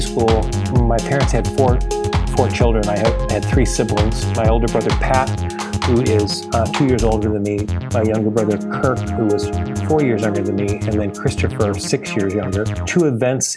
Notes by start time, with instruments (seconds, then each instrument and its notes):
Already playing: analog synth pad G#3 F4 G#5
0.06 open hi-hat, shaker
0.19 acid bass G2, closed hi-hat, shaker
0.29 acid bass F2, kick, clap, shaker
0.42 acid bass C3, closed hi-hat
0.53 acid bass G2, open hi-hat, shaker
0.66 acid bass F2, closed hi-hat, shaker
0.75 acid bass F3, kick, shaker
0.99 acid bass F3, open hi-hat, shaker
1.12 acid bass F3, closed hi-hat, shaker
1.21 kick, clap, shaker
1.35 acid bass C3, closed hi-hat
1.45 acid bass G2, open hi-hat, shaker
1.58 acid bass G#2, closed hi-hat, shaker
1.68 acid bass F2, kick, shaker
1.81 closed hi-hat
1.91 soft synth lead G#4, open hi-hat, shaker
2.04 acid bass G2, closed hi-hat, shaker
2.14 acid bass F2, kick, clap, shaker
2.27 acid bass C3, closed hi-hat
2.37 acid bass G2, open hi-hat, shaker
2.50 acid bass F2, closed hi-hat, shaker
2.60 acid bass F3, kick, shaker
2.83 acid bass F3, open hi-hat, shaker
2.96 acid bass F3, open hi-hat, shaker
3.06 soft synth lead C5, kick, clap, shaker
3.19 acid bass C3, soft synth lead C5, closed hi-hat
3.29 acid bass G2, open hi-hat, shaker
3.43 acid bass G#2, closed hi-hat, shaker
3.52 acid bass F2, kick, shaker
3.66 closed hi-hat
3.75 open hi-hat, shaker
3.89 acid bass G2, closed hi-hat, shaker
3.98 acid bass F2, kick, clap, shaker
4.12 acid bass C3, closed hi-hat
4.22 acid bass G2, open hi-hat, shaker
4.35 acid bass F2, closed hi-hat, shaker
4.45 acid bass F3, kick, shaker
4.68 acid bass F3, open hi-hat, shaker
4.81 acid bass F3, closed hi-hat, shaker
4.91 kick, clap, shaker
5.04 acid bass C3, closed hi-hat
5.14 acid bass G2, open hi-hat, shaker
5.27 acid bass G#2, closed hi-hat, shaker
5.37 acid bass F2, shaker
5.50 closed hi-hat
5.60 clap, open hi-hat, shaker
5.73 acid bass G2, closed hi-hat, shaker
5.83 acid bass F2, clap, shaker
5.96 acid bass C3, closed hi-hat
6.06 acid bass G2, open hi-hat, shaker
6.19 acid bass F2, closed hi-hat, shaker
6.29 acid bass F3, shaker
6.42 closed hi-hat
6.52 acid bass F2, open hi-hat, shaker
6.66 acid bass F3, open hi-hat, shaker
6.75 clap, shaker
6.89 acid bass F2, closed hi-hat
6.99 acid bass F1, open hi-hat, shaker
7.12 acid bass F2, closed hi-hat, shaker
7.22 acid bass F2, analog synth pad G#3 D#4 F4 D#5, shaker
7.45 shaker
7.52 analog synth pad G#4
7.58 acid bass G2, shaker
7.68 acid bass F2, shaker
7.81 acid bass C3
7.91 acid bass G2, shaker
8.04 acid bass F2, analog synth pad F5, shaker
8.14 acid bass F3, shaker
8.37 acid bass F3, shaker
8.50 acid bass F3, shaker
8.61 shaker
8.73 acid bass C3
8.83 acid bass G2, shaker
8.96 acid bass G#2, shaker
9.06 acid bass F2, shaker
9.30 soft synth lead G#4, shaker
9.42 acid bass G2, shaker
9.52 acid bass F2, shaker
9.65 acid bass C3
9.76 acid bass G2, shaker
9.89 acid bass F2, shaker
9.99 acid bass F3, shaker
10.22 acid bass F3, shaker
10.35 acid bass F3, soft synth lead F4, shaker
10.45 soft synth lead F4, shaker
10.58 acid bass C3
10.68 acid bass G2, shaker
10.81 acid bass G#2, shaker
10.91 acid bass F2, shaker
11.15 shaker
11.27 acid bass G2, shaker
11.37 acid bass F2, shaker
11.50 acid bass C3
11.60 acid bass G2, shaker
11.73 acid bass F2, analog synth pad D#5, shaker
11.83 acid bass F3, shaker
12.06 acid bass F3, shaker
12.19 acid bass F3, shaker
12.30 shaker
12.43 acid bass C3
12.52 acid bass G2, shaker
12.66 acid bass G#2, shaker
12.76 acid bass F2, shaker
12.99 shaker